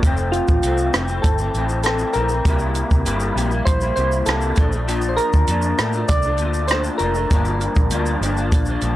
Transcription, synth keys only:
0.32 F4
1.22 A4
1.84 A4
2.13 A#4
3.65 C5
3.96 C5
4.26 A4
5.09 C5
5.17 A#4
6.08 D5
6.68 C5
6.98 A#4

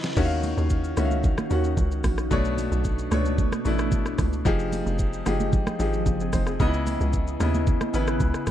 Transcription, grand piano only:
Already playing: C#3 B3 E4 C#5 D#5
0.17 D#3 C#4 F#4 E5
0.25 F5
0.97 D#3 C#4 F#4 E5
1.05 F5
1.50 D#3 C#4 F#4 F#5
2.31 B2 A3 D4 C#5
3.11 B2 A3 D4 C#5
3.65 B2 A3 D4 E4
4.45 F3 D#4 G4 G#4
5.26 F3 D#4 G4 G#4
5.79 F3 D#4 G4 G#4
6.21 C4 G#4
6.34 D#4 C5
6.47 C4 G#4
6.60 C#3 B3 D#4 D#5
6.67 E4
7.40 C#3 B3 E4 D#5
7.93 C#3 B3 E4 B4

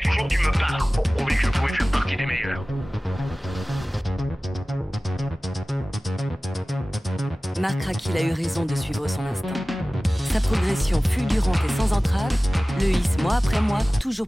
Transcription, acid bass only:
0.05 F#2
0.19 C#3
0.30 E2
0.43 F#2
0.55 F#2
0.69 C#3
0.80 F#1
0.94 G#2
1.05 F#2
1.19 C#3
1.30 F#2
1.44 F#2
1.55 C#3
1.68 F#3
1.80 F#2
1.93 F#2
2.05 F#2
2.18 C#3
2.30 E2
2.43 F#2
2.55 F#2
2.68 C#3
2.80 F#1
2.93 G#2
3.05 F#2
3.18 C#3
3.30 E2
3.43 F#2
3.55 F#2
3.69 C#3
3.80 F#1
3.93 G#2
4.05 F#2
4.18 C#3
4.30 E2
4.43 F#2
4.55 F#2
4.68 C#3
4.80 F#1
4.93 G#2
5.05 F#2
5.18 C#3
5.30 E2
5.43 F#2
5.55 F#2
5.68 C#3
5.80 F#1
5.93 G#2
6.05 F#2
6.19 C#3
6.30 E2
6.43 F#2
6.55 F#2
6.69 C#3
6.80 F#1
6.93 G#2
7.05 F#2
7.18 C#3
7.30 E2
7.44 F#2
7.55 F#2
7.69 C#3
7.80 F#1
7.94 G#2
8.05 F#2
8.19 C#3
8.30 E2
8.44 F#2
8.55 F#2
8.69 C#3
8.80 F#1
8.93 G#2
9.05 F#2
9.18 C#3
9.30 F#2
9.43 F#3
9.55 F#3
9.68 F#3
9.80 F#1
9.94 F#2
10.05 F#2
10.19 C#3
10.30 E2
10.44 F#2
10.55 F#2
10.69 C#3
10.80 F#1
10.94 G#2
11.05 F#2
11.19 C#3
11.30 E2
11.44 F#2
11.55 F#2
11.69 C#3
11.80 F#1
11.94 G#2
12.05 F#2
12.19 C#3
12.30 E2
12.44 F#2
12.55 F#2
12.69 C#3
12.80 F#1
12.94 G#2
13.05 F#2
13.19 C#3
13.30 E2
13.44 F#2
13.55 F#2
13.69 C#3
13.80 F#1
13.93 G#2

